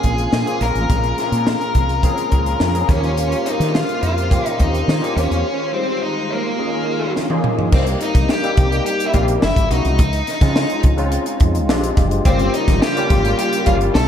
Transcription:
Already playing: string section A#2 G#3 A#3 F4, tine electric piano A#3 C4 C#4 F4 G#4, lead electric guitar G#4
0.03 fretless electric bass A#1, kick, closed hi-hat
0.18 closed hi-hat
0.33 fretless electric bass A#2, snare
0.46 tine electric piano A#3 C4 C#4 F4 G#4, closed hi-hat
0.61 fretless electric bass A#1, lead electric guitar A#4, snare, closed hi-hat
0.75 fretless electric bass A1, closed hi-hat
0.90 fretless electric bass A#1, kick, closed hi-hat
1.04 closed hi-hat
1.18 tine electric piano A#3 C4 C#4 F4 G#4, snare, closed hi-hat
1.32 fretless electric bass A#2, closed hi-hat
1.47 snare
1.61 closed hi-hat
1.75 fretless electric bass C2, kick, closed hi-hat
1.89 closed hi-hat
2.03 tine electric piano A#3 C4 C#4 F4 G#4, kick, closed hi-hat
2.18 closed hi-hat
2.32 fretless electric bass C#2, kick, closed hi-hat
2.46 closed hi-hat
2.60 fretless electric bass F2, snare
2.73 tine electric piano A#3 C4 C#4 F4 G#4, closed hi-hat
2.87 fretless electric bass D#2, string section G3 C5, tine electric piano A#3 C#4 F4 G4 C5, lead electric guitar C#4, kick, snare, closed hi-hat
3.04 closed hi-hat
3.18 closed hi-hat
3.32 closed hi-hat
3.44 tine electric piano A#3 C4 C#4 F4 G#4, lead electric guitar D#4, closed hi-hat
3.52 tine electric piano A#4
3.60 fretless electric bass D#3, snare, closed hi-hat
3.74 lead electric guitar F4, snare
3.89 closed hi-hat
4.03 fretless electric bass F2, lead electric guitar F4, closed hi-hat
4.18 closed hi-hat
4.30 tine electric piano A#3 C4 C#4 F4 G4, kick, closed hi-hat
4.46 lead electric guitar D#4, closed hi-hat
4.60 fretless electric bass D#2, lead electric guitar D#4, kick, closed hi-hat
4.75 closed hi-hat
4.88 fretless electric bass D#3, snare
5.01 tine electric piano A#3 C4 C#4 F4 G4, closed hi-hat
5.16 fretless electric bass D#2, lead electric guitar C#4, closed hi-hat
5.31 fretless electric bass E2, closed hi-hat
5.45 string section D#3 G#3
5.72 tine electric piano G3 C4 D#4 F4 G4, lead electric guitar C4
5.79 tine electric piano G#3
6.02 lead electric guitar D#4
6.30 lead electric guitar A#3
6.58 string section D#3 C#4 F4, tine electric piano A#3 C#4 D#4 F4 G#4
7.16 snare
7.29 tine electric piano A#3 C#4 D#4 F4 G#4, high tom
7.44 mid tom
7.59 floor tom
7.72 fretless electric bass C2, tine electric piano G3 A#3 C4 D#4 G4, lead electric guitar C4, kick, crash
7.87 closed hi-hat
8.01 lead electric guitar D#4, closed hi-hat
8.15 fretless electric bass C2, kick, snare, closed hi-hat
8.29 lead electric guitar G4, snare
8.42 tine electric piano G3 A#3 C4 D#4 G4, closed hi-hat
8.57 fretless electric bass C2, kick, closed hi-hat
8.72 closed hi-hat
8.86 lead electric guitar G4, closed hi-hat
9.00 closed hi-hat
9.07 lead electric guitar E4
9.13 fretless electric bass A#1, tine electric piano G3 A#3 C4 D#4 G4, lead electric guitar F4, kick, closed hi-hat
9.28 closed hi-hat
9.42 fretless electric bass F#1, lead electric guitar E4, snare
9.56 fretless electric bass G#1, kick, closed hi-hat
9.69 fretless electric bass B1, tine electric piano G#3 A#3 C#4 E4 F#4, lead electric guitar D#4, closed hi-hat
9.85 fretless electric bass C2, closed hi-hat
9.99 fretless electric bass C#2, kick, closed hi-hat
10.13 closed hi-hat
10.27 snare, closed hi-hat
10.41 fretless electric bass C#3, tine electric piano G#3 C4 C#4 D#4 F4, kick, snare, closed hi-hat
10.56 snare
10.70 closed hi-hat
10.83 fretless electric bass C#2, kick, closed hi-hat
10.97 tine electric piano G#3 C4 C#4 D#4 F4, closed hi-hat
11.12 closed hi-hat
11.26 closed hi-hat
11.40 fretless electric bass F2, kick, closed hi-hat
11.55 closed hi-hat
11.68 fretless electric bass A#1, tine electric piano G#3 C4 D4 F4 G4, snare
11.84 closed hi-hat
11.97 fretless electric bass F#1, kick, snare, closed hi-hat
12.11 closed hi-hat
12.25 fretless electric bass G1, string section C#3 G3 A#3 F4, tine electric piano G3 A3 C#4 F4 G4, lead electric guitar C4, kick, closed hi-hat
12.31 tine electric piano A#3
12.39 closed hi-hat
12.54 lead electric guitar D#4, closed hi-hat
12.68 fretless electric bass G1, kick, snare, closed hi-hat
12.82 lead electric guitar G4, snare
12.96 tine electric piano G3 A#3 C#4 F4 G4, closed hi-hat
13.10 fretless electric bass G#1, kick, closed hi-hat
13.25 closed hi-hat
13.39 lead electric guitar G4, closed hi-hat
13.53 closed hi-hat
13.66 fretless electric bass G1, tine electric piano G3 A#3 C#4 F4 G4, lead electric guitar F4, kick, closed hi-hat
13.81 closed hi-hat
13.94 fretless electric bass B1, string section D3 A3 C#4 E4, lead electric guitar A4, snare

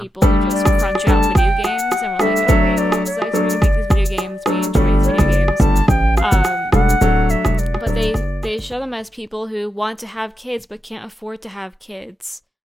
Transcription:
0.22 grand piano G3 A3 D4 A4, kick, shaker
0.51 flute D5, shaker
0.65 kick, cross-stick, shaker
0.79 shaker
0.95 cross-stick
1.07 grand piano G3 A3 D4 A4, flute A5, kick, shaker
1.23 shaker
1.35 flute G5, kick, cross-stick, shaker
1.64 flute F#5, cross-stick, shaker
1.79 shaker
1.92 cross-stick, shaker
2.19 grand piano G3 A3 D4 A4, flute E5, cross-stick, shaker
2.36 shaker
2.49 grand piano F#3 A3 D4 A4, kick, shaker
2.77 flute D5, shaker
2.92 cross-stick, shaker
3.06 flute D5, shaker
3.22 cross-stick
3.33 grand piano F#3 A3 D4 A4, shaker
3.50 shaker
3.62 kick, cross-stick, shaker
3.90 kick, cross-stick, shaker
4.05 shaker
4.18 cross-stick, shaker
4.46 grand piano F#3 A3 D4 A4, cross-stick, shaker
4.63 shaker
4.75 808-style bass G1, grand piano G3 A3 D4 A4, kick, shaker
5.04 flute D5, shaker
5.18 808-style bass F#1, kick, cross-stick, shaker
5.32 shaker
5.48 cross-stick
5.60 808-style bass G1, grand piano G3 A3 D4 A4, flute A5, kick, shaker
5.76 shaker
5.88 808-style bass A1, flute G5, kick, cross-stick, shaker
6.17 flute F#5, cross-stick, shaker
6.32 808-style bass G1, shaker
6.45 cross-stick, shaker
6.72 808-style bass E1, grand piano G3 A3 D4 A4, flute F#5, cross-stick, shaker
6.89 shaker
7.01 808-style bass D1, grand piano F#3 A3 D4 A4, shaker
7.30 flute E5, shaker
7.45 808-style bass E1, cross-stick, shaker
7.58 flute D5, shaker
7.74 cross-stick
7.86 808-style bass D1, grand piano F#3 A3 D4 A4, shaker
8.02 shaker
8.14 808-style bass F#1, cross-stick, shaker
8.43 cross-stick, shaker
8.58 808-style bass F#1, shaker
8.71 808-style bass E1, cross-stick, shaker
8.99 808-style bass D1, grand piano F#3 A3 D4 A4, cross-stick, shaker
9.16 shaker

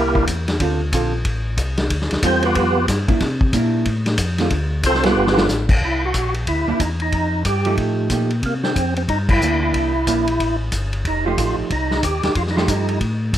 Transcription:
Already playing: tonewheel organ C2 A#3 E4 G4 A#4
0.15 hollow-body jazz guitar E3 A#3 D4, kick
0.27 tonewheel organ E2, kick, hi-hat pedal, ride
0.48 snare, ride
0.60 tonewheel organ D2, hollow-body jazz guitar D3 C4 F4 A4, kick, ride
0.92 tonewheel organ A#1, hollow-body jazz guitar D3 C4 F4 A4, kick, hi-hat pedal, ride
1.25 tonewheel organ A1, kick, ride
1.57 tonewheel organ C2, kick, hi-hat pedal, ride
1.77 snare, ride
1.90 tonewheel organ D2, kick, ride
2.01 snare
2.11 tonewheel organ D2, snare, ride
2.22 tonewheel organ E2 C4 C5, hollow-body jazz guitar G3 B3 F4 A4, kick, hi-hat pedal, ride
2.42 tonewheel organ B3 F4 G4 B4, ride
2.55 tonewheel organ F2, kick, ride
2.88 tonewheel organ G2, kick, snare, hi-hat pedal, ride
3.08 tonewheel organ G2, hollow-body jazz guitar A#3 D4 E4, kick, ride
3.20 tonewheel organ C3, kick, snare, ride
3.41 kick
3.53 tonewheel organ A#2, hollow-body jazz guitar A#3 D4 E4, kick, hi-hat pedal, ride
3.85 tonewheel organ A2, kick, ride
4.06 snare, ride
4.18 tonewheel organ F2, kick, hi-hat pedal, ride
4.38 hollow-body jazz guitar D3 A3 C4 F4, snare, ride
4.50 tonewheel organ D2, kick, ride
4.83 tonewheel organ C2 C4 F4 A4 C5, kick, hi-hat pedal, ride
4.94 snare
5.03 hollow-body jazz guitar G3 B3 F4 A4, tonewheel organ B3 F4 G4 B4, snare, ride
5.16 tonewheel organ G1
5.27 snare
5.36 hollow-body jazz guitar G3 B3 F4 A4, snare
5.48 tonewheel organ A1, snare, hi-hat pedal
5.69 kick, crash
5.81 tonewheel organ C2 E4, kick
6.05 tonewheel organ F#4
6.14 tonewheel organ A#1, kick, hi-hat pedal, ride
6.34 ride
6.47 tonewheel organ D2 E4, kick, ride
6.67 tonewheel organ D2, hollow-body jazz guitar A#3 D4 E4
6.79 tonewheel organ E2 D#4, kick, hi-hat pedal, ride
7.00 tonewheel organ D#4, ride
7.12 tonewheel organ F2, kick, ride
7.45 tonewheel organ G2 G4, kick, hi-hat pedal, ride
7.65 hollow-body jazz guitar F3 A3 D#4 G4, ride
7.77 tonewheel organ A2, kick, ride
8.10 tonewheel organ A#2, hollow-body jazz guitar F3 A3 D#4 G4, kick, hi-hat pedal, ride
8.30 ride
8.42 tonewheel organ C3 A#3, kick, ride
8.63 tonewheel organ C4, snare
8.75 tonewheel organ F2, kick, hi-hat pedal, ride
8.96 tonewheel organ C4, ride
9.08 tonewheel organ G2 D#4, kick, ride
9.29 tonewheel organ E4, kick, crash
9.41 tonewheel organ D2, hollow-body jazz guitar E3 A#3 D4, hi-hat pedal
9.63 tonewheel organ E4
9.74 tonewheel organ C2, kick, ride
10.06 tonewheel organ A#1, hollow-body jazz guitar E3 A#3 D4, kick, hi-hat pedal, ride
10.27 ride
10.39 tonewheel organ A1, kick, ride
10.72 tonewheel organ G1, kick, hi-hat pedal, ride
10.93 ride
11.05 tonewheel organ F1 D#4, kick, ride
11.26 hollow-body jazz guitar F3 A3 D#4 G4, tonewheel organ F4
11.38 tonewheel organ A1, kick, hi-hat pedal, ride
11.57 tonewheel organ A1
11.70 tonewheel organ C2 D#4, kick, ride
11.91 snare
12.02 tonewheel organ D#2 G4, kick, hi-hat pedal, ride
12.23 tonewheel organ D#2, snare, ride
12.35 tonewheel organ F2 F4, kick, ride
12.47 snare
12.51 tonewheel organ D#4
12.57 hollow-body jazz guitar F3 A3 D#4 G4, tonewheel organ F4, snare
12.67 tonewheel organ G2 D#4, kick, hi-hat pedal, ride
12.89 ride
13.00 tonewheel organ A2, kick, ride
13.33 tonewheel organ G2, kick, hi-hat pedal, ride

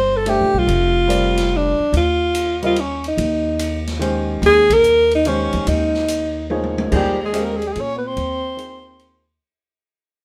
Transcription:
Already playing: upright bass G1, alto saxophone C5
0.17 alto saxophone A4
0.26 grand piano A3 D4 G4 C5 E5, alto saxophone G4, ride
0.41 upright bass A#1
0.54 upright bass B1
0.59 alto saxophone F4
0.68 upright bass F1, ride
1.08 grand piano G3 C4 F4 A#4 D5, hi-hat pedal, ride
1.37 snare, ride
1.56 alto saxophone D4
1.79 muted upright bass stroke
1.93 upright bass D#2, ride
1.97 alto saxophone F4
2.35 hi-hat pedal, ride
2.62 grand piano G3 C4 F4 A#4 D#5, alto saxophone F4, ride
2.76 alto saxophone C#4, ride
3.04 alto saxophone D#4, ride
3.18 upright bass D#2, ride
3.59 hi-hat pedal, ride
3.87 snare, ride
3.99 grand piano D#3 G#3 C#4 G4 C5, ride
4.42 upright bass D#2, ride
4.46 alto saxophone G#4
4.70 alto saxophone A#4, kick, ride
4.84 hi-hat pedal
5.11 alto saxophone D#4, ride
5.25 grand piano D#3 G#3 C#4 G4 C5, alto saxophone C#4, ride
5.53 upright bass E2, ride
5.67 upright bass D#2, alto saxophone D#4, ride
5.94 snare
6.08 hi-hat pedal, ride
6.50 grand piano F3 A#3 D#4 G#4 C#5, high tom
6.63 high tom
6.78 high tom
6.91 upright bass D#2, grand piano F3 A#3 D#4 G#4 C5, trombone G3, kick, crash
6.96 alto saxophone G4
7.22 trombone G#3, alto saxophone G#4
7.32 grand piano G#3 C#4 G4 C5 D#5, hi-hat pedal, ride
7.40 trombone A#3, alto saxophone A#4
7.53 trombone G#3, alto saxophone G#4
7.62 trombone G3, ride
7.68 trombone G#3, alto saxophone G4
7.73 upright bass A#2, alto saxophone G#4, ride
7.79 trombone C#4, alto saxophone C#5
7.96 trombone B3, alto saxophone B4
8.06 trombone C4, alto saxophone C5
8.17 upright bass D#2, ride
8.57 grand piano F3 A#3 D#4 G#4 C5, hi-hat pedal, ride
8.99 ride

